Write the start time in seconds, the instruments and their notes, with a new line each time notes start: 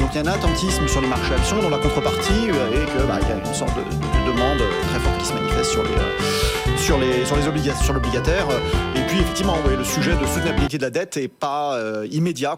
Already playing: fingered electric bass D3
0.00 kick, cross-stick, low agogo
0.10 muted clean electric guitar stroke, high conga, maracas
0.22 fingered electric bass D2, closed hi-hat, low conga, maracas
0.33 clean electric guitar F4, steel-string acoustic guitar A4, cross-stick, low agogo, maracas
0.37 steel-string acoustic guitar C4 F4
0.45 fingered electric bass C2, steel-string acoustic guitar G3 C4 E4 G4, alto saxophone E4, clean electric guitar C5, kick, low conga, maracas
0.58 maracas
0.67 fingered electric bass C2, steel-string acoustic guitar G3, alto saxophone G4, clean electric guitar D5, cross-stick, closed hi-hat, high conga, low agogo, maracas
0.72 steel-string acoustic guitar C4 G4
0.80 steel-string acoustic guitar E4 G4, clean electric guitar D5, maracas
0.91 clean electric guitar C5, kick, maracas
1.03 clean electric guitar A4, cross-stick, low agogo, maracas
1.14 fingered electric bass E2, steel-string acoustic guitar G3 C4 E4, alto saxophone F4, closed hi-hat, high conga, low conga, maracas
1.19 steel-string acoustic guitar G4
1.25 fingered electric bass C2, clean electric guitar G4, maracas
1.36 fingered electric bass F2, steel-string acoustic guitar F3 C4, clean electric guitar A4, kick, cross-stick, low agogo, maracas
1.40 steel-string acoustic guitar F4 A4
1.47 clean electric guitar C5, high conga, maracas
1.58 fingered electric bass D3, steel-string acoustic guitar F3 C4, alto saxophone A4, clean electric guitar A4, closed hi-hat, maracas
1.63 steel-string acoustic guitar F4 A4
1.72 steel-string acoustic guitar C4 F4, muted steel-string acoustic guitar stroke, high conga, maracas
1.82 clean electric guitar F4, kick, cross-stick, low agogo, maracas
1.95 clean electric guitar G4, high conga, maracas
2.02 alto saxophone A4
2.06 fingered electric bass F2, closed hi-hat, low conga, maracas
2.17 steel-string acoustic guitar C4 F4 A4, clean electric guitar F4, cross-stick, low agogo
2.25 alto saxophone G4, clean electric guitar B4
2.29 fingered electric bass G2, steel-string acoustic guitar B3 G4, muted steel-string acoustic guitar stroke, kick, low conga, maracas
2.37 alto saxophone F4
2.42 maracas
2.48 fingered electric bass G2, steel-string acoustic guitar B3, alto saxophone E4, clean electric guitar D5
2.53 steel-string acoustic guitar D4 G4, cross-stick, closed hi-hat, high conga, low agogo, maracas
2.63 steel-string acoustic guitar D4 G4, clean electric guitar D5, maracas
2.71 alto saxophone D4
2.75 clean electric guitar B4, kick, maracas
2.86 clean electric guitar A4, cross-stick, low agogo
2.96 fingered electric bass B2, steel-string acoustic guitar B3 D4, muted steel-string acoustic guitar stroke, kick, closed hi-hat, high conga, maracas
3.09 fingered electric bass G2, clean electric guitar G4, maracas
3.20 fingered electric bass F2, steel-string acoustic guitar F3 C4 F4 A4, clean electric guitar A4, kick, cross-stick, low agogo, maracas
3.33 high conga, maracas
3.44 fingered electric bass D3, steel-string acoustic guitar F3 C4 F4 A4, clean electric guitar A4, closed hi-hat, maracas
3.56 steel-string acoustic guitar C4 F4 A4, high conga
3.66 clean electric guitar F4, kick, cross-stick, low agogo, maracas
3.77 clean electric guitar G4, high conga, maracas
3.90 fingered electric bass D2, closed hi-hat, low conga, maracas
4.01 clean electric guitar F4, steel-string acoustic guitar F4 A4, cross-stick, low agogo
4.06 steel-string acoustic guitar C4
4.12 fingered electric bass C2, steel-string acoustic guitar G3 C4 E4 G4, alto saxophone E4, clean electric guitar C5, kick, low conga, maracas
4.24 maracas
4.35 fingered electric bass C2, steel-string acoustic guitar G3 C4 E4 G4, alto saxophone G4, clean electric guitar D5, cross-stick, closed hi-hat, high conga, low agogo
4.47 steel-string acoustic guitar C4 E4 G4, clean electric guitar D5, maracas
4.58 clean electric guitar C5, kick, maracas
4.70 clean electric guitar A4, cross-stick, low agogo
4.79 fingered electric bass E2, steel-string acoustic guitar G3 C4, closed hi-hat, high conga, low conga, maracas
4.83 steel-string acoustic guitar E4, alto saxophone F4
4.92 fingered electric bass C2, clean electric guitar G4, maracas
5.04 fingered electric bass F2, steel-string acoustic guitar F3 C4 F4 A4, clean electric guitar A4, kick, cross-stick, low agogo, maracas
5.16 clean electric guitar C5, high conga, maracas
5.26 fingered electric bass D3, steel-string acoustic guitar F3 C4, clean electric guitar A4, closed hi-hat, maracas
5.30 steel-string acoustic guitar F4 A4, alto saxophone A4
5.39 steel-string acoustic guitar C4 F4, high conga, maracas
5.50 clean electric guitar F4, kick, cross-stick, low agogo, maracas
5.62 clean electric guitar G4, high conga, maracas
5.73 fingered electric bass D2, closed hi-hat, low conga
5.85 clean electric guitar F4, steel-string acoustic guitar F4 A4, cross-stick, low agogo
5.89 steel-string acoustic guitar C4
5.95 fingered electric bass G2, steel-string acoustic guitar B3 D4 G4, clean electric guitar B4, kick, low conga, maracas
6.00 alto saxophone G4
6.09 maracas
6.19 fingered electric bass G2, steel-string acoustic guitar B3 D4 G4, alto saxophone A4, clean electric guitar D5, cross-stick, closed hi-hat, high conga, low conga, low agogo, maracas
6.30 steel-string acoustic guitar D4 G4, clean electric guitar D5, maracas
6.42 clean electric guitar B4, kick, maracas
6.54 clean electric guitar A4, cross-stick, low agogo, maracas
6.65 fingered electric bass B2, steel-string acoustic guitar B3 D4 G4, alto saxophone G4, kick, closed hi-hat, low conga, maracas
6.77 fingered electric bass E2, clean electric guitar G4, maracas
6.88 fingered electric bass F2, steel-string acoustic guitar A3 C4, alto saxophone C4, clean electric guitar A4, muted steel-string acoustic guitar stroke, kick, cross-stick, low agogo, maracas
7.00 clean electric guitar C5, high conga
7.11 fingered electric bass D3, steel-string acoustic guitar A3 C4, clean electric guitar A4, muted steel-string acoustic guitar stroke, closed hi-hat, maracas
7.22 steel-string acoustic guitar C4 F4, high conga, maracas
7.34 clean electric guitar F4, kick, cross-stick, low agogo, maracas
7.47 clean electric guitar G4, maracas
7.57 fingered electric bass D2, closed hi-hat, low conga, maracas
7.69 clean electric guitar F4, steel-string acoustic guitar F4, cross-stick, low agogo, maracas
7.73 steel-string acoustic guitar C4
7.80 fingered electric bass C2, steel-string acoustic guitar G3 C4 E4 G4, clean electric guitar D5, kick, maracas
8.03 steel-string acoustic guitar G3 C4 E4, clean electric guitar C5, cross-stick, closed hi-hat, low agogo, maracas
8.08 steel-string acoustic guitar G4
8.15 fingered electric bass C3, steel-string acoustic guitar E4 G4, clean electric guitar B4, high conga, maracas
8.19 steel-string acoustic guitar C4
8.26 clean electric guitar A4, kick, maracas
8.39 fingered electric bass A1, cross-stick, low agogo
8.49 steel-string acoustic guitar G3 C4, alto saxophone A4, clean electric guitar B4, closed hi-hat, low conga, maracas
8.54 steel-string acoustic guitar E4 G4
8.62 fingered electric bass E2, clean electric guitar A4, high conga, maracas
8.73 fingered electric bass F2, steel-string acoustic guitar F3 C4, alto saxophone F4, clean electric guitar G4, kick, cross-stick, low agogo, maracas
8.77 steel-string acoustic guitar F4 A4
8.85 steel-string acoustic guitar C4 F4 A4
8.95 fingered electric bass D2, steel-string acoustic guitar F3 C4 F4, alto saxophone E4, clean electric guitar A4, closed hi-hat, high conga, maracas
9.08 clean electric guitar C5, maracas
9.19 fingered electric bass F3, clean electric guitar D5, kick, cross-stick, low agogo, maracas
9.31 high conga
9.42 fingered electric bass C2, steel-string acoustic guitar F3 F4 A4, alto saxophone D4, clean electric guitar C5, closed hi-hat, low conga, maracas
9.53 clean electric guitar A4, cross-stick, low agogo, maracas
9.64 fingered electric bass G2, steel-string acoustic guitar B3 D4 G4, clean electric guitar D5, kick, maracas
9.88 steel-string acoustic guitar B3 D4, alto saxophone C4, clean electric guitar C5, cross-stick, closed hi-hat, low agogo, maracas
9.92 steel-string acoustic guitar G4
10.00 fingered electric bass G3, steel-string acoustic guitar D4 G4, clean electric guitar B4, high conga, maracas
10.11 alto saxophone D4, clean electric guitar A4, kick, maracas
10.23 fingered electric bass E2, cross-stick, low agogo
10.34 steel-string acoustic guitar B3 D4 G4, alto saxophone E4, clean electric guitar B4, closed hi-hat, low conga, maracas
10.46 fingered electric bass G2, clean electric guitar A4, high conga, maracas
10.57 fingered electric bass F2, steel-string acoustic guitar F3 C4 F4 A4, alto saxophone F4, clean electric guitar G4, kick, cross-stick, low agogo, maracas